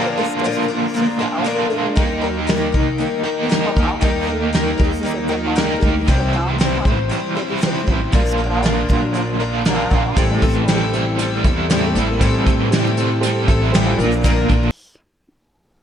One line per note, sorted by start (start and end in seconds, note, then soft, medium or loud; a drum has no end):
0.00 0.17 A#2 medium
0.00 0.17 D3 medium
0.00 0.18 F3 medium
0.00 0.18 A#3 medium
0.00 0.17 D4 medium
0.00 1.18 F4 medium
0.00 0.16 A#4 medium
0.17 0.44 F3 soft
0.17 0.44 A#3 soft
0.17 0.44 D4 soft
0.17 0.43 A#4 medium
0.44 0.69 A#2 medium
0.44 0.69 D3 medium
0.44 0.70 F3 medium
0.44 0.69 A#3 medium
0.44 0.69 D4 medium
0.44 0.67 A#4 medium
0.68 0.93 F3 soft
0.68 0.93 A#3 soft
0.68 0.95 D4 medium
0.68 0.94 A#4 medium
0.94 1.20 F3 medium
0.94 1.20 A#3 medium
0.94 1.19 D4 medium
0.94 1.18 A#4 medium
1.19 1.44 D3 medium
1.19 1.45 F3 soft
1.19 1.45 A#3 soft
1.19 1.45 D4 soft
1.19 1.44 F4 medium
1.19 1.45 A#4 medium
1.23 1.43 A#2 medium
1.44 1.71 A#2 medium
1.44 1.71 D3 medium
1.44 1.71 F3 medium
1.44 1.71 A#3 medium
1.44 1.70 D4 medium
1.44 1.69 A#4 medium
1.48 1.97 F4 medium
1.70 1.96 F3 soft
1.70 1.96 A#3 soft
1.70 1.97 D4 soft
1.70 1.96 A#4 medium
1.96 2.70 D#2 medium
1.96 2.22 D#3 medium
1.96 2.22 G3 medium
1.96 2.23 A#3 medium
1.96 2.22 D#4 medium
1.96 2.20 A#4 medium
1.96 kick loud
1.96 closed hi-hat soft
2.00 3.23 G4 medium
2.22 2.47 A#3 soft
2.22 2.47 D#4 soft
2.22 2.47 A#4 soft
2.47 2.73 D#3 medium
2.47 2.74 G3 medium
2.47 2.74 A#3 medium
2.47 2.73 D#4 medium
2.47 2.71 A#4 medium
2.47 snare loud
2.47 closed hi-hat soft
2.72 2.99 C2 medium
2.72 2.98 A#3 soft
2.72 2.99 D#4 medium
2.72 2.99 A#4 medium
2.72 kick medium
2.98 3.25 G3 medium
2.98 3.25 A#3 medium
2.98 3.24 D#4 medium
2.98 3.22 A#4 medium
2.98 closed hi-hat medium
3.24 3.48 D#3 medium
3.24 3.50 A#3 soft
3.24 3.50 D#4 medium
3.24 3.53 G4 medium
3.24 3.50 A#4 medium
3.49 3.76 D#3 medium
3.49 3.76 G3 medium
3.49 3.77 A#3 medium
3.49 3.77 D#4 medium
3.49 4.05 G4 medium
3.49 3.75 A#4 medium
3.49 snare loud
3.49 closed hi-hat medium
3.76 4.01 D#2 medium
3.76 4.00 A#3 soft
3.76 4.01 D#4 soft
3.76 4.01 A#4 soft
3.76 kick medium
4.01 4.75 D#2 medium
4.01 4.27 D#3 medium
4.01 4.27 G3 medium
4.01 4.28 A#3 medium
4.01 4.28 D#4 medium
4.01 4.26 A#4 medium
4.01 kick loud
4.01 closed hi-hat medium
4.05 5.29 G4 medium
4.27 4.53 A#3 soft
4.27 4.53 D#4 soft
4.27 4.53 A#4 medium
4.53 4.79 D#3 medium
4.53 4.79 G3 medium
4.53 4.79 A#3 medium
4.53 4.78 D#4 medium
4.53 4.77 A#4 medium
4.53 snare loud
4.53 closed hi-hat medium
4.78 5.78 D#2 medium
4.78 5.03 A#3 soft
4.78 5.04 D#4 medium
4.78 5.04 A#4 medium
4.78 kick medium
5.03 5.29 G3 medium
5.03 5.30 A#3 medium
5.03 5.29 D#4 medium
5.03 5.28 A#4 medium
5.03 closed hi-hat medium
5.29 5.55 A#3 soft
5.29 5.55 D#4 soft
5.29 5.54 G4 medium
5.29 5.55 A#4 medium
5.34 5.54 D#3 medium
5.55 5.81 D#3 medium
5.55 5.82 G3 medium
5.55 5.82 A#3 medium
5.55 5.82 D#4 medium
5.55 5.80 A#4 medium
5.55 snare loud
5.55 closed hi-hat medium
5.60 6.08 G4 medium
5.81 6.07 D2 medium
5.81 6.08 A#3 soft
5.81 6.08 D#4 soft
5.81 6.07 A#4 medium
5.81 kick medium
6.07 6.81 C2 medium
6.07 6.33 C3 medium
6.07 7.34 E3 medium
6.07 6.34 G3 medium
6.07 6.34 C4 medium
6.07 6.33 E4 medium
6.07 6.32 C5 medium
6.07 kick loud
6.07 closed hi-hat soft
6.33 6.59 C4 soft
6.33 6.59 E4 soft
6.33 6.59 C5 medium
6.58 6.84 C3 medium
6.58 6.85 G3 medium
6.58 6.85 C4 medium
6.58 6.85 E4 medium
6.58 6.84 C5 medium
6.58 snare loud
6.58 closed hi-hat medium
6.85 7.09 A1 medium
6.85 7.10 C4 soft
6.85 7.10 E4 medium
6.85 7.10 C5 medium
6.85 kick medium
7.09 7.35 G3 medium
7.09 7.36 C4 medium
7.09 7.36 E4 medium
7.09 7.35 C5 medium
7.09 closed hi-hat medium
7.37 7.59 C3 medium
7.37 7.60 E3 medium
7.37 7.61 G3 medium
7.37 7.61 C4 medium
7.37 7.62 E4 soft
7.37 7.62 C5 medium
7.61 7.87 C3 medium
7.61 8.11 E3 medium
7.61 7.87 G3 medium
7.61 7.88 C4 medium
7.61 7.87 E4 medium
7.61 7.86 C5 medium
7.61 snare loud
7.61 closed hi-hat medium
7.87 8.12 A1 medium
7.87 8.13 C4 soft
7.87 8.13 E4 soft
7.87 8.12 C5 medium
7.87 kick medium
8.12 8.86 A#1 medium
8.12 8.38 A#2 medium
8.12 8.38 D3 medium
8.12 8.38 F3 medium
8.12 8.39 A#3 medium
8.12 8.38 D4 medium
8.12 9.39 F4 medium
8.12 8.37 A#4 medium
8.12 kick loud
8.12 closed hi-hat medium
8.38 8.62 F3 soft
8.38 8.63 A#3 soft
8.38 8.63 D4 soft
8.38 8.63 A#4 soft
8.63 8.89 A#2 medium
8.63 8.89 D3 medium
8.63 8.89 F3 medium
8.63 8.89 A#3 medium
8.63 8.88 D4 medium
8.63 8.87 A#4 medium
8.63 snare loud
8.63 closed hi-hat medium
8.89 9.88 A#1 medium
8.89 9.13 F3 soft
8.89 9.14 A#3 soft
8.89 9.15 D4 medium
8.89 9.15 A#4 medium
8.89 kick medium
9.14 9.40 F3 medium
9.14 9.40 A#3 medium
9.14 9.39 D4 medium
9.14 9.39 A#4 medium
9.14 closed hi-hat medium
9.40 9.64 A#2 medium
9.40 9.65 D3 medium
9.40 9.65 F3 soft
9.40 9.66 A#3 soft
9.40 9.66 D4 soft
9.40 9.64 F4 medium
9.40 9.66 A#4 medium
9.65 9.91 A#2 medium
9.65 9.92 D3 medium
9.65 9.92 F3 medium
9.65 9.91 A#3 medium
9.65 9.91 D4 medium
9.65 10.17 F4 medium
9.65 9.89 A#4 medium
9.65 snare loud
9.65 closed hi-hat medium
9.91 10.16 A#1 medium
9.91 10.17 F3 soft
9.91 10.17 A#3 soft
9.91 10.17 D4 soft
9.91 10.17 A#4 soft
9.91 kick medium
10.16 10.41 A1 medium
10.16 10.42 A2 medium
10.16 10.43 E3 medium
10.16 10.43 G3 medium
10.16 13.95 C4 medium
10.16 10.43 C4 medium
10.16 13.94 E4 medium
10.16 10.42 E4 medium
10.16 13.94 G4 medium
10.16 10.56 G4 medium
10.16 13.94 A4 medium
10.16 10.56 A4 medium
10.16 10.41 A4 medium
10.16 10.56 C5 medium
10.16 kick loud
10.16 closed hi-hat medium
10.42 11.46 A1 medium
10.42 11.70 E3 medium
10.42 10.67 G3 soft
10.42 10.68 C4 soft
10.42 10.68 E4 medium
10.42 10.68 A4 medium
10.42 kick medium
10.42 closed hi-hat medium
10.67 10.93 A2 medium
10.67 10.94 E3 medium
10.67 10.94 G3 medium
10.67 10.94 C4 medium
10.67 10.93 E4 medium
10.67 11.06 G4 medium
10.67 11.06 A4 medium
10.67 10.92 A4 medium
10.67 11.06 C5 medium
10.67 snare loud
10.67 closed hi-hat medium
10.93 11.18 G3 soft
10.93 11.19 C4 medium
10.93 11.19 E4 medium
10.93 11.19 A4 medium
10.93 closed hi-hat medium
11.18 11.45 G3 medium
11.18 11.45 C4 medium
11.18 11.44 E4 medium
11.18 11.57 G4 medium
11.18 11.57 A4 medium
11.18 11.43 A4 medium
11.18 11.57 C5 medium
11.18 closed hi-hat medium
11.44 11.93 E2 medium
11.44 11.69 G3 soft
11.44 11.70 C4 medium
11.44 11.71 E4 medium
11.44 11.70 A4 medium
11.44 kick medium
11.44 closed hi-hat medium
11.69 11.95 A2 medium
11.69 11.96 E3 medium
11.69 11.96 G3 medium
11.69 11.96 C4 medium
11.69 11.95 E4 medium
11.69 12.07 G4 medium
11.69 12.08 A4 medium
11.69 11.94 A4 medium
11.69 12.08 D5 medium
11.69 snare loud
11.69 closed hi-hat medium
11.94 12.19 A1 medium
11.94 12.70 G3 medium
11.94 12.21 C4 soft
11.94 12.21 E4 soft
11.94 12.21 A4 medium
11.94 closed hi-hat medium
11.98 12.20 G3 soft
12.20 12.46 A2 medium
12.20 12.45 A2 medium
12.20 12.47 E3 medium
12.20 12.47 G3 medium
12.20 12.47 C4 medium
12.20 12.47 E4 medium
12.20 12.59 G4 medium
12.20 12.59 A4 medium
12.20 12.45 A4 loud
12.20 12.59 C5 medium
12.20 kick loud
12.20 closed hi-hat medium
12.46 13.44 A2 medium
12.46 13.73 E3 medium
12.46 12.72 C4 soft
12.46 12.73 E4 soft
12.46 12.72 A4 medium
12.46 kick medium
12.46 closed hi-hat medium
12.50 12.71 G3 soft
12.71 12.97 A2 medium
12.71 12.97 E3 medium
12.71 12.98 G3 medium
12.71 12.98 C4 medium
12.71 12.98 E4 medium
12.71 13.09 G4 medium
12.71 13.10 A4 medium
12.71 12.96 A4 medium
12.71 13.10 C5 medium
12.71 snare loud
12.71 closed hi-hat medium
12.97 13.22 G3 medium
12.97 13.24 C4 medium
12.97 13.24 E4 medium
12.97 13.23 A4 medium
12.97 closed hi-hat medium
13.21 13.48 G3 medium
13.21 13.49 C4 medium
13.21 13.60 G4 medium
13.21 13.60 A4 medium
13.21 13.60 C5 medium
13.21 closed hi-hat loud
13.25 13.49 E4 medium
13.25 13.48 A4 medium
13.48 13.96 A1 medium
13.48 13.74 G3 medium
13.48 13.75 C4 medium
13.48 13.74 E4 medium
13.48 13.74 A4 medium
13.48 kick medium
13.48 closed hi-hat medium
13.72 13.99 A2 medium
13.72 13.99 E3 medium
13.72 13.99 G3 medium
13.72 14.00 C4 medium
13.72 14.00 E4 medium
13.72 13.98 G4 medium
13.72 13.98 A4 medium
13.72 13.98 C5 medium
13.72 snare loud
13.72 closed hi-hat medium
13.76 13.99 A4 medium
13.97 14.47 A#1 loud
13.97 14.23 A#2 medium
13.97 14.71 A#3 medium
13.97 14.71 D4 medium
13.97 14.24 D4 medium
13.97 14.59 F4 medium
13.97 14.71 F4 medium
13.97 14.59 A#4 medium
13.97 14.71 A#4 medium
13.97 14.24 A#4 medium
13.97 14.59 D5 medium
13.97 closed hi-hat medium
14.02 14.24 F3 soft
14.02 14.24 A#3 soft
14.24 14.49 A#2 medium
14.24 14.49 D3 medium
14.24 14.50 F3 medium
14.24 14.50 A#3 medium
14.24 14.50 D4 medium
14.24 14.48 A#4 loud
14.24 kick loud
14.24 closed hi-hat medium
14.48 14.71 A#1 loud
14.48 14.71 D3 medium
14.48 14.71 A#3 soft
14.48 14.71 D4 medium
14.48 14.71 A#4 medium
14.48 kick medium
14.48 closed hi-hat medium
14.53 14.71 F3 soft